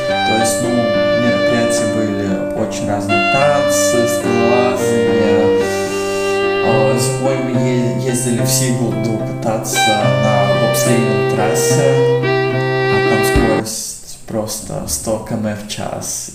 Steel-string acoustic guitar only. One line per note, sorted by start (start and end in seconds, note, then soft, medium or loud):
0.00 0.63 G4 medium
0.08 0.93 G2 medium
0.63 1.47 F4 medium
0.93 1.77 G2 medium
0.93 2.27 D4 medium
1.47 3.10 F4 medium
1.77 2.56 G2 medium
2.28 3.36 D4 medium
2.57 3.39 G2 medium
3.11 3.36 F4 medium
3.41 4.22 G2 medium
3.93 4.75 F4 medium
4.23 5.05 G2 medium
4.23 5.59 D4 medium
4.79 6.41 F4 medium
5.07 5.88 G2 medium
5.60 6.68 D4 medium
5.89 6.70 G2 medium
6.42 6.68 F4 medium
6.71 7.53 C3 medium
7.25 7.54 E4 medium
7.54 8.38 C3 medium
7.54 8.90 E4 medium
8.09 9.72 G4 medium
8.38 9.18 C3 medium
8.91 10.00 E4 medium
9.19 9.99 C3 medium
9.73 10.54 G4 medium
10.03 10.84 C3 medium
10.55 11.38 G4 medium
10.85 11.68 C3 medium
10.85 12.22 E4 medium
11.39 13.37 G4 medium
11.70 12.51 C3 medium
12.23 13.04 E4 medium
12.52 13.31 C3 medium
13.05 13.31 E4 medium
13.34 13.60 G2 medium
13.34 13.60 D3 medium
13.34 13.60 B3 medium
13.34 13.60 D4 medium
13.34 13.60 F4 medium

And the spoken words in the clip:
То есть, ну, мероприятия были очень разные. Танцы, скалолазание. Э, Зимой мы ездили в Сиглду кататься на бобслейном трассе, а там скорость просто 100 км в час.